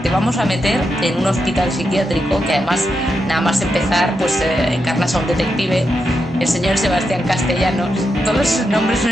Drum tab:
CC |--------|--------|--------|x-------|
HH |o-o-o-o-|o-o-o-o-|o-o-o-o-|--o-o-o-|
SD |o-o-o-o-|o-o-o-o-|o-o-o-o-|o-o-o-o-|
BD |o--oo--o|o--oo--o|o--oo--o|o--oo--o|

CC |--------|--------|
HH |o-o-o-o-|o-o-o-o-|
SD |o-o-o-o-|o-o-o-o-|
BD |o--oo--o|o--oo--o|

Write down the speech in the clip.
te vamos a meter en un hospital psiquiátrico, que además, nada más empezar, pues eh, encarnas a un detective, el señor Sebastián Castellanos. Todos los nombres son